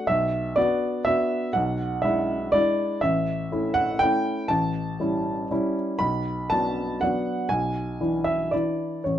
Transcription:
0.07 0.55 B1 medium
0.07 0.56 E5 medium
0.56 1.03 B3 soft
0.56 1.03 D4 soft
0.56 1.03 F#4 medium
0.56 1.06 D5 medium
1.05 1.51 B3 soft
1.05 1.51 D4 soft
1.05 1.51 F#4 soft
1.05 1.54 E5 medium
1.53 2.02 B1 medium
1.53 2.03 F#5 medium
2.02 2.50 G#3 soft
2.02 2.50 D4 soft
2.02 2.51 E4 medium
2.02 2.53 E5 medium
2.52 2.99 G#3 soft
2.52 2.99 D4 medium
2.52 2.99 E4 medium
2.52 3.02 D5 loud
3.01 3.50 A1 medium
3.01 3.75 E5 medium
3.52 3.97 A3 soft
3.52 3.97 C#4 soft
3.52 3.97 E4 soft
3.74 4.00 F#5 loud
3.99 4.47 A3 soft
3.99 4.47 C#4 soft
3.99 4.47 E4 medium
3.99 4.49 G5 loud
4.48 4.98 A1 medium
4.48 5.75 A5 medium
5.00 5.47 G3 soft
5.00 5.47 C#4 soft
5.00 5.47 E4 medium
5.51 5.97 G3 soft
5.51 5.97 C#4 soft
5.51 5.97 E4 medium
5.99 6.49 B1 medium
5.99 6.50 B5 medium
6.50 6.98 F#3 soft
6.50 6.99 B3 soft
6.50 6.99 D4 soft
6.50 7.01 A5 medium
7.01 7.47 F#3 soft
7.01 7.48 B3 soft
7.01 7.48 D4 soft
7.01 7.50 F#5 medium
7.49 7.99 B1 medium
7.49 8.25 G#5 medium
8.01 8.49 E3 soft
8.01 8.49 D4 soft
8.01 8.49 E4 soft
8.24 8.52 E5 medium
8.51 9.02 E3 soft
8.51 9.02 D4 soft
8.51 9.02 E4 soft
8.51 9.05 D5 medium
9.04 9.19 A1 soft
9.04 9.19 C#5 medium

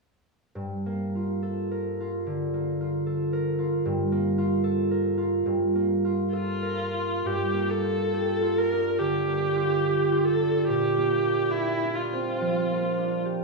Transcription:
0.55 3.84 G2 soft
0.86 2.52 A#3 soft
1.15 1.99 F4 soft
1.42 3.05 A4 soft
1.71 3.32 A#4 soft
2.00 2.80 F4 soft
2.26 3.87 D3 soft
2.54 4.11 A#3 soft
2.81 3.57 F4 soft
3.06 4.63 A4 soft
3.33 4.90 A#4 soft
3.59 4.37 F4 soft
3.85 5.45 G2 soft
4.12 5.74 A#3 soft
4.38 5.16 F4 soft
4.64 6.32 A4 soft
4.91 6.61 A#4 soft
5.18 6.04 F4 soft
5.46 7.24 G2 soft
5.75 7.53 A#3 soft
6.05 6.93 F4 soft
6.33 7.27 F4 soft
6.33 7.28 A4 soft
6.63 10.53 A#4 soft
6.94 7.83 F4 soft
7.25 10.72 G2 soft
7.25 7.72 G4 soft
7.54 9.26 A#3 soft
7.70 8.59 A4 soft
7.84 8.41 F4 soft
8.14 9.83 G4 soft
8.42 9.54 F4 soft
8.57 9.00 A#4 medium
8.72 10.39 D4 soft
8.99 10.72 D3 soft
8.99 10.26 G4 soft
9.27 10.96 A#3 soft
9.56 10.10 F4 soft
9.84 11.53 G4 soft
10.11 13.44 F4 soft
10.24 10.68 A4 medium
10.40 11.24 D4 soft
10.68 13.44 A#2 soft
10.68 11.52 G4 medium
10.98 12.69 A#3 soft
11.25 11.83 D4 soft
11.51 11.96 E4 medium
11.51 13.24 G4 soft
11.84 12.97 D4 soft
11.95 13.22 F4 soft
12.13 13.44 C4 soft
12.41 13.44 F3 soft
12.70 13.44 A#3 soft
12.98 13.44 D4 soft
13.25 13.44 G4 soft

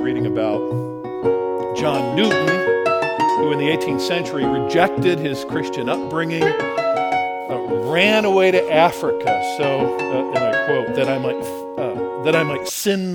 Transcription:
0.00 0.15 B2 medium
0.00 1.23 D#4 medium
0.00 1.04 F#4 medium
0.00 0.52 B4 medium
0.18 0.68 B2 medium
0.53 1.23 B4 medium
0.71 1.20 B2 medium
1.04 1.24 F#4 medium
1.23 1.73 F#2 medium
1.23 1.78 C#4 medium
1.23 1.58 F#4 medium
1.23 2.65 A#4 medium
1.60 2.12 F#4 medium
1.78 2.27 F#2 medium
1.78 1.94 B3 medium
1.94 3.36 C#4 medium
2.12 2.24 D#4 medium
2.24 3.18 F#4 medium
2.31 2.81 F#2 medium
2.31 2.46 C#5 loud
2.47 2.82 C#5 medium
2.67 3.36 A#4 medium
2.86 3.34 F#2 medium
2.86 3.02 E5 medium
3.02 3.19 A5 loud
3.18 3.29 D#4 medium
3.18 3.71 A#5 loud
3.29 3.36 F#4 medium
3.36 3.86 F#2 medium
3.36 3.88 C#4 medium
3.36 3.71 F#4 medium
3.36 4.42 A#4 medium
3.72 4.23 F#4 medium
3.89 4.39 F#2 medium
3.89 4.41 C#4 medium
4.24 4.41 F#4 medium
4.42 4.92 C#3 medium
4.42 4.96 C#4 medium
4.42 4.77 F4 medium
4.42 5.51 G#4 medium
4.78 5.32 F4 medium
4.97 5.47 C#3 medium
4.97 5.48 C#4 medium
5.33 5.49 F4 medium
5.50 6.00 F#2 medium
5.50 5.84 C#4 medium
5.50 7.49 F#4 medium
5.50 6.40 A#4 medium
5.85 5.94 B3 medium
5.94 6.57 C#4 soft
6.03 6.53 F#2 medium
6.40 6.58 A4 medium
6.40 6.93 A#4 medium
6.59 7.08 F#2 medium
6.59 7.68 C#4 medium
6.59 6.76 C#5 medium
6.77 6.94 E5 medium
6.94 7.70 A#4 medium
6.94 7.11 F#5 medium
7.12 7.62 F#2 medium
7.12 8.69 F#5 medium
7.49 7.68 F#4 medium
7.67 8.16 F#2 medium
7.67 8.04 C#4 medium
7.67 9.61 F#4 medium
7.67 8.54 A#4 medium
8.05 8.73 C#4 medium
8.21 8.70 F#2 medium
8.55 9.06 A#4 medium
8.73 9.23 F#2 medium
8.73 9.79 C#4 medium
9.06 9.80 A#4 medium
9.26 9.77 F#2 medium
9.26 9.62 F#5 medium
9.62 9.79 F#4 medium
9.62 9.98 A5 medium
9.79 10.30 F#2 medium
9.79 10.13 C#4 medium
9.79 11.77 F#4 medium
9.79 10.68 A#4 medium
9.99 10.34 A5 medium
10.13 10.87 C#4 medium
10.34 10.84 F#2 medium
10.34 10.52 E5 medium
10.53 11.57 C#5 medium
10.68 11.22 A#4 medium
10.87 11.38 F#2 medium
10.87 11.04 B3 medium
11.04 11.94 C#4 medium
11.24 11.94 A#4 medium
11.41 11.91 F#2 medium
11.77 11.96 F#4 medium
11.94 12.45 F#2 medium
11.94 12.30 C#4 medium
11.94 12.69 F#4 medium
11.94 12.69 A#4 medium
12.31 12.69 C#4 medium
12.31 12.69 C#5 medium
12.49 12.69 F#2 medium

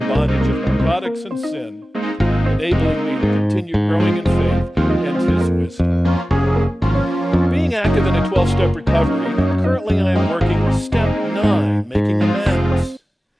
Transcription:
0.00 0.13 G#3 medium
0.00 0.13 A#3 medium
0.00 0.14 C4 medium
0.00 0.14 D#4 loud
0.15 0.50 C2 medium
0.15 0.27 A#3 medium
0.15 0.26 A#4 medium
0.28 0.92 G#3 medium
0.28 0.92 A#3 medium
0.28 0.92 C4 medium
0.28 0.92 D#4 medium
0.41 0.52 A#3 medium
0.41 0.52 A#4 medium
0.67 0.75 C2 loud
0.79 0.88 C2 medium
0.79 0.91 C4 medium
0.79 0.91 C5 medium
1.05 1.17 A#3 medium
1.05 1.16 A#4 medium
1.31 1.42 C4 medium
1.31 1.42 C5 medium
1.43 1.80 D#4 medium
1.43 1.80 D#5 medium
1.95 2.11 G#3 medium
1.95 2.11 A#3 medium
1.95 2.11 C4 medium
1.95 2.11 D#4 loud
2.20 2.55 G#1 loud
2.20 2.52 G#3 medium
2.20 2.52 A#3 medium
2.20 2.52 C4 medium
2.20 2.53 D#4 medium
2.20 2.32 F4 medium
2.20 2.32 F5 medium
2.46 2.58 C4 medium
2.46 2.57 C5 medium
2.71 2.89 F1 loud
2.71 3.36 G#3 medium
2.71 3.36 A#3 medium
2.71 3.36 C4 medium
2.71 3.36 D#4 medium
2.85 3.21 D#4 medium
2.85 3.21 D#5 medium
3.23 3.58 G#2 medium
3.74 4.09 G#2 medium
4.00 4.16 F3 medium
4.00 4.16 G#3 medium
4.00 4.16 C4 medium
4.00 4.16 F4 loud
4.25 4.60 F1 loud
4.25 4.57 F3 medium
4.25 4.58 G#3 medium
4.25 4.58 C4 medium
4.25 4.37 C4 medium
4.25 4.58 F4 medium
4.25 4.37 C5 medium
4.51 4.63 C4 medium
4.51 4.62 C5 medium
4.77 4.94 D#2 medium
4.77 5.41 F3 medium
4.77 5.41 G#3 medium
4.77 5.41 C4 medium
4.77 5.41 F4 medium
4.90 5.01 D#4 medium
4.90 5.01 D#5 medium
5.15 5.27 C4 medium
5.15 5.26 C5 medium
5.28 5.63 F2 medium
5.41 5.64 A#3 medium
5.41 5.63 A#4 medium
5.80 6.14 F2 medium
6.05 6.21 F3 medium
6.05 6.21 A#3 medium
6.05 6.21 C#4 medium
6.05 6.21 F4 loud
6.30 6.65 F1 loud
6.30 6.63 F3 medium
6.30 6.63 A#3 medium
6.30 6.63 C#4 medium
6.30 6.42 C#4 medium
6.30 6.63 G#4 medium
6.30 6.42 C#5 medium
6.56 6.68 A#3 medium
6.56 6.67 A#4 medium
6.82 6.99 G#1 medium
6.82 7.46 F3 medium
6.82 7.46 A#3 medium
6.82 7.46 C#4 medium
6.82 7.46 F4 medium
6.95 7.31 C#4 medium
6.95 7.31 C#5 medium
7.33 7.68 F2 medium
7.84 8.19 F#1 loud
7.84 8.25 F#3 medium
7.84 8.25 A#3 medium
7.84 8.25 C#4 medium
7.84 8.26 D#4 loud
8.35 8.71 F#1 loud
8.35 8.67 F#3 medium
8.35 8.67 A#3 medium
8.35 8.47 A#3 medium
8.35 8.68 C#4 medium
8.35 8.68 F4 medium
8.35 8.47 A#4 medium
8.61 8.73 A#3 medium
8.61 8.73 A#4 medium
8.87 9.04 C#2 loud
8.87 9.51 F#3 medium
8.87 9.51 A#3 medium
8.87 9.51 C#4 medium
8.87 9.51 D#4 medium
9.00 9.12 C#4 medium
9.00 9.11 C#5 medium
9.26 9.37 A#3 medium
9.26 9.37 A#4 medium
9.38 9.73 F#2 medium
9.51 9.63 C#4 medium
9.51 9.62 C#5 medium
9.64 10.01 D#4 medium
9.64 10.00 D#5 medium
9.90 10.24 F#2 medium
10.15 10.31 G#3 medium
10.15 10.31 A#3 medium
10.15 10.31 C4 medium
10.15 10.31 D#4 loud
10.41 10.76 G#1 loud
10.41 10.73 G#3 medium
10.41 10.73 A#3 medium
10.41 10.73 C4 medium
10.41 10.73 D#4 medium
10.41 10.52 F4 medium
10.41 10.52 F5 medium
10.67 10.78 C4 medium
10.67 10.78 C5 medium
10.92 11.10 F1 medium
10.92 11.56 G#3 medium
10.92 11.56 A#3 medium
10.92 11.56 C4 medium
10.92 11.56 D#4 medium
11.05 11.42 D#4 medium
11.05 11.41 D#5 medium
11.43 11.78 G#2 medium
11.95 12.30 G#2 medium
12.20 12.36 F3 medium
12.20 12.36 G#3 medium
12.20 12.36 C4 medium
12.20 12.37 F4 loud
12.46 12.81 F1 loud
12.46 12.78 F3 medium
12.46 12.78 G#3 medium
12.46 12.78 C4 medium
12.46 12.58 C4 medium
12.46 12.78 F4 medium
12.46 12.57 C5 medium
12.72 12.83 C4 medium
12.72 12.83 C5 medium

